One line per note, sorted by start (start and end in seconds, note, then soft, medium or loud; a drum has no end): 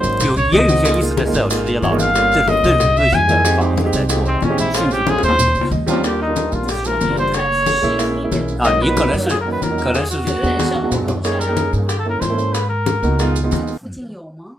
0.00 0.34 G#1 medium
0.00 0.20 F#3 medium
0.00 0.20 A#3 medium
0.00 0.21 C#4 medium
0.00 0.21 D#4 medium
0.00 0.37 C5 medium
0.00 maracas medium
0.04 high bongo soft
0.20 high bongo medium
0.20 high conga soft
0.20 low conga medium
0.20 maracas medium
0.36 0.52 C2 medium
0.36 0.54 C#5 loud
0.36 high bongo soft
0.36 high conga soft
0.36 low conga medium
0.36 maracas soft
0.52 1.28 C#2 medium
0.52 1.01 D#5 loud
0.52 high bongo soft
0.52 low bongo medium
0.52 high conga medium
0.52 maracas soft
0.68 0.80 A3 medium
0.68 0.80 C4 medium
0.68 0.80 D#4 medium
0.68 0.81 F#4 medium
0.68 high conga medium
0.68 maracas medium
0.85 0.96 G#3 medium
0.85 0.97 A#3 medium
0.85 0.97 D#4 medium
0.85 0.97 F4 medium
0.85 high bongo medium
0.85 high conga soft
0.85 maracas medium
1.00 1.18 G#3 medium
1.00 1.18 A#3 medium
1.00 1.19 D#4 medium
1.00 1.19 F4 medium
1.00 high bongo soft
1.00 high conga soft
1.00 maracas soft
1.17 high bongo medium
1.17 high conga loud
1.17 maracas soft
1.26 1.43 G#3 medium
1.26 1.43 A#3 medium
1.26 1.44 D#4 medium
1.26 1.44 F4 medium
1.34 1.79 G#1 medium
1.34 high bongo soft
1.34 high conga soft
1.34 maracas medium
1.50 1.79 G#3 medium
1.50 1.79 A#3 medium
1.50 1.79 D#4 medium
1.50 1.79 F4 medium
1.50 high bongo medium
1.50 high conga soft
1.50 maracas medium
1.66 high bongo soft
1.66 high conga soft
1.66 maracas soft
1.82 2.58 G1 medium
1.82 2.01 C#5 medium
1.82 high bongo soft
1.82 low bongo medium
1.82 high conga medium
1.82 maracas soft
1.90 2.08 G#3 medium
1.90 2.08 A#3 medium
1.90 2.08 D#4 medium
1.90 2.09 F4 medium
1.99 2.50 F5 loud
1.99 high conga medium
1.99 maracas medium
2.14 2.37 G3 medium
2.14 2.38 A#3 medium
2.14 2.38 C#4 medium
2.14 2.38 F4 medium
2.14 high bongo medium
2.14 high conga soft
2.14 maracas medium
2.31 high bongo soft
2.31 high conga soft
2.31 maracas soft
2.47 2.80 G3 medium
2.47 2.80 A#3 medium
2.47 2.80 C#4 medium
2.47 2.81 F4 medium
2.47 2.99 D#5 loud
2.47 high bongo medium
2.47 high conga loud
2.47 maracas soft
2.63 3.09 C2 loud
2.63 high bongo soft
2.63 maracas medium
2.80 high bongo medium
2.80 high conga soft
2.80 low conga medium
2.80 maracas medium
2.96 3.15 E5 loud
2.96 high bongo soft
2.96 high conga soft
2.96 maracas soft
3.12 3.88 F2 loud
3.12 3.62 G#5 loud
3.12 high bongo soft
3.12 low bongo medium
3.12 high conga medium
3.12 maracas soft
3.28 3.40 G#3 medium
3.28 3.40 A#3 medium
3.28 3.40 D#4 medium
3.28 3.41 E4 medium
3.28 high conga medium
3.28 maracas medium
3.44 3.56 G#3 medium
3.44 3.56 C4 medium
3.44 3.57 D#4 medium
3.44 3.57 G4 medium
3.44 high bongo medium
3.44 high conga soft
3.44 maracas medium
3.60 3.78 G#3 medium
3.60 3.78 C4 medium
3.60 3.78 D#4 medium
3.60 3.79 G4 medium
3.60 high bongo soft
3.60 high conga soft
3.60 maracas soft
3.77 high bongo medium
3.77 high conga loud
3.77 maracas soft
3.84 4.02 G#3 medium
3.84 4.02 C4 medium
3.84 4.03 D#4 medium
3.84 4.03 G4 loud
3.93 4.39 C2 loud
3.93 high bongo soft
3.93 high conga soft
3.93 maracas medium
4.08 4.37 G#3 medium
4.08 4.38 C4 medium
4.08 4.38 D#4 medium
4.08 4.38 G4 medium
4.08 high bongo medium
4.08 high conga soft
4.08 maracas medium
4.26 4.45 C4 medium
4.26 high bongo soft
4.26 high conga soft
4.26 maracas soft
4.42 5.18 A#1 medium
4.42 4.59 C#4 medium
4.42 high bongo soft
4.42 low bongo medium
4.42 high conga medium
4.42 maracas soft
4.49 4.67 G#3 medium
4.49 4.67 C4 medium
4.49 4.67 D#4 medium
4.49 4.68 G4 medium
4.58 4.78 E4 loud
4.58 high conga medium
4.58 maracas medium
4.73 4.97 G#3 medium
4.73 4.97 C4 medium
4.73 4.97 C#4 medium
4.73 4.98 F4 medium
4.73 4.94 F4 medium
4.73 high bongo medium
4.73 maracas loud
4.91 5.11 G4 loud
4.91 high bongo soft
4.91 high conga soft
4.91 maracas soft
5.05 5.39 G#3 medium
5.05 5.39 C4 medium
5.05 5.39 C#4 medium
5.05 5.40 F4 medium
5.05 5.23 G#4 medium
5.05 high bongo medium
5.05 high conga loud
5.05 maracas soft
5.18 high bongo medium
5.23 5.53 D#2 loud
5.23 5.69 C5 loud
5.23 maracas medium
5.29 low bongo medium
5.39 high conga soft
5.39 low conga medium
5.39 maracas medium
5.55 5.71 C#2 medium
5.55 high conga soft
5.55 maracas soft
5.61 low bongo loud
5.71 6.47 D#2 loud
5.71 5.87 D#5 medium
5.71 high conga medium
5.71 maracas soft
5.87 5.99 G3 loud
5.87 5.99 C4 loud
5.87 6.00 C#4 medium
5.87 6.00 F4 loud
5.87 6.03 G5 medium
5.87 high conga medium
5.87 maracas medium
5.93 low bongo medium
6.03 6.21 G3 medium
6.03 6.21 A#3 medium
6.03 6.21 D4 medium
6.03 6.22 F4 medium
6.03 6.21 G4 medium
6.03 high bongo medium
6.03 high conga soft
6.03 maracas medium
6.20 6.55 D#4 medium
6.20 high conga soft
6.27 6.68 G3 medium
6.27 6.68 A#3 medium
6.27 6.69 D4 medium
6.27 6.69 F4 medium
6.36 high bongo medium
6.36 high conga medium
6.36 maracas medium
6.52 6.98 A#1 medium
6.52 6.72 F4 medium
6.52 high bongo soft
6.52 high conga soft
6.52 maracas soft
6.68 6.88 G4 medium
6.68 high bongo medium
6.68 high conga soft
6.68 maracas medium
6.84 7.02 G3 medium
6.84 7.03 A#3 medium
6.84 7.03 D4 medium
6.84 7.03 F4 medium
6.84 7.18 A#4 loud
6.84 high bongo soft
6.84 high conga soft
6.84 maracas medium
7.01 7.77 F#1 medium
7.01 high bongo soft
7.01 low bongo medium
7.01 high conga medium
7.01 maracas medium
7.09 7.15 G3 medium
7.09 7.16 A#3 medium
7.09 7.16 D4 medium
7.09 7.16 F4 medium
7.16 7.34 G3 medium
7.16 7.34 A#3 medium
7.16 7.34 D4 medium
7.16 7.34 F4 medium
7.16 7.36 C5 medium
7.16 high bongo soft
7.16 maracas soft
7.34 8.32 C#5 loud
7.34 high bongo medium
7.34 high conga soft
7.34 maracas medium
7.50 high conga soft
7.66 high bongo medium
7.66 high conga medium
7.66 maracas medium
7.82 8.28 A#1 medium
7.82 7.94 G#3 medium
7.82 7.94 A#3 medium
7.82 7.94 C#4 medium
7.82 7.95 E4 loud
7.82 high bongo soft
7.82 high conga soft
7.82 maracas soft
7.97 8.16 G#3 medium
7.97 8.16 A#3 medium
7.97 8.16 C#4 medium
7.97 8.17 E4 loud
7.97 high bongo medium
7.97 high conga soft
7.97 maracas medium
8.16 high bongo soft
8.16 high conga soft
8.23 8.52 G#3 medium
8.23 8.52 A#3 medium
8.23 8.52 C#4 medium
8.23 8.53 E4 medium
8.32 9.07 B1 medium
8.32 high bongo soft
8.32 low bongo medium
8.32 high conga medium
8.32 maracas medium
8.48 high bongo soft
8.48 maracas soft
8.63 8.81 F#3 medium
8.63 8.81 A#3 medium
8.63 8.82 C#4 medium
8.63 8.82 D#4 medium
8.63 8.83 D#5 loud
8.63 high bongo medium
8.63 high conga soft
8.63 maracas medium
8.81 9.14 B4 loud
8.81 high conga soft
8.88 9.28 F#3 medium
8.88 9.29 A#3 medium
8.88 9.29 C#4 medium
8.88 9.29 D#4 medium
8.97 high bongo medium
8.97 high conga loud
8.97 maracas medium
9.13 9.59 F#2 medium
9.13 high bongo soft
9.13 high conga soft
9.13 maracas soft
9.29 9.40 G#4 medium
9.29 high bongo medium
9.29 high conga soft
9.29 maracas medium
9.41 9.51 A#4 medium
9.45 9.62 F#3 medium
9.45 9.63 A#3 medium
9.45 9.63 C#4 medium
9.45 9.64 D#4 medium
9.45 high bongo soft
9.45 high conga soft
9.52 9.64 B4 medium
9.62 10.37 E2 medium
9.62 9.96 A#4 medium
9.62 high bongo soft
9.62 low bongo medium
9.62 high conga medium
9.62 maracas medium
9.69 9.75 F#3 medium
9.69 9.76 A#3 medium
9.69 9.76 C#4 medium
9.69 9.76 D#4 medium
9.77 9.94 F#3 medium
9.77 9.94 A#3 medium
9.77 9.95 C#4 medium
9.77 9.95 D#4 medium
9.77 high bongo soft
9.77 maracas soft
9.94 10.10 G#4 medium
9.94 high bongo medium
9.94 high conga soft
9.94 maracas medium
10.11 11.04 F#4 loud
10.11 high conga soft
10.11 maracas medium
10.27 high bongo medium
10.27 high conga loud
10.27 maracas medium
10.42 10.88 E2 medium
10.42 10.54 G#3 medium
10.42 10.54 B3 medium
10.42 10.55 D4 medium
10.42 10.55 F#4 medium
10.42 high bongo soft
10.42 high conga soft
10.42 maracas soft
10.57 10.75 G#3 medium
10.57 10.76 B3 medium
10.57 10.76 D4 medium
10.57 10.76 F#4 medium
10.57 high bongo medium
10.57 high conga medium
10.57 maracas medium
10.75 high bongo soft
10.75 high conga medium
10.82 11.11 G#3 medium
10.82 11.12 B3 medium
10.82 11.12 D4 medium
10.82 11.12 F#4 medium
10.91 11.67 F#2 medium
10.91 high bongo soft
10.91 low bongo medium
10.91 low conga medium
10.91 maracas medium
11.08 high bongo soft
11.08 low conga medium
11.08 maracas soft
11.23 11.41 A#3 medium
11.23 11.41 C#4 medium
11.23 11.42 D#4 medium
11.23 11.42 G#4 medium
11.23 11.41 C#5 medium
11.23 high bongo medium
11.23 high conga soft
11.23 maracas medium
11.40 11.73 A#4 medium
11.40 high conga soft
11.40 maracas medium
11.48 11.88 A#3 medium
11.48 11.88 C#4 medium
11.48 11.89 D#4 medium
11.48 11.89 G#4 medium
11.57 high bongo medium
11.57 high conga loud
11.57 maracas medium
11.73 12.18 G2 medium
11.73 high bongo soft
11.73 high conga soft
11.73 maracas soft
11.88 11.99 G4 medium
11.88 high bongo medium
11.88 high conga soft
11.88 maracas medium
11.99 12.09 A4 medium
12.05 12.22 A#3 medium
12.05 12.22 C#4 medium
12.05 12.23 E4 medium
12.05 12.23 A4 medium
12.05 high bongo soft
12.05 high conga soft
12.10 12.22 A#4 medium
12.20 12.97 G#2 medium
12.20 12.55 C5 medium
12.20 high bongo soft
12.20 low bongo medium
12.20 high conga medium
12.20 maracas medium
12.29 12.35 A#3 medium
12.29 12.35 C#4 medium
12.29 12.36 E4 medium
12.29 12.36 A4 medium
12.37 12.54 A#3 medium
12.37 12.54 C#4 medium
12.37 12.54 E4 medium
12.37 12.55 A4 medium
12.37 high bongo soft
12.37 maracas soft
12.53 12.69 B4 medium
12.53 high bongo medium
12.53 high conga soft
12.53 maracas medium
12.69 13.36 A#4 medium
12.69 high conga soft
12.86 high bongo medium
12.86 high conga loud
12.86 maracas medium
13.02 13.48 C#2 medium
13.02 13.14 A#3 medium
13.02 13.14 B3 medium
13.02 13.15 D#4 medium
13.02 13.15 F#4 medium
13.02 high bongo soft
13.02 high conga soft
13.02 maracas soft
13.19 13.36 G#3 medium
13.19 13.37 B3 medium
13.19 13.37 D#4 medium
13.19 13.37 F4 loud
13.19 high bongo medium
13.19 high conga soft
13.19 maracas medium
13.35 high bongo soft
13.35 high conga soft
13.35 maracas medium
13.43 13.72 G#3 medium
13.43 13.72 B3 medium
13.43 13.72 D#4 medium
13.43 13.73 F4 medium
13.51 13.78 D#2 medium
13.51 high bongo soft
13.51 low bongo medium
13.51 high conga medium
13.51 maracas medium
13.68 high bongo soft
13.68 maracas soft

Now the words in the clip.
有也有一些意思的 Sale 是这些老人这种那种类型的房子在做的，我们进去过看过我们是老的，我们是我们有看是新一点的啊。你可能是 可能是就有点嗯像 model 像样板房一样的。嗯这个附近有吗？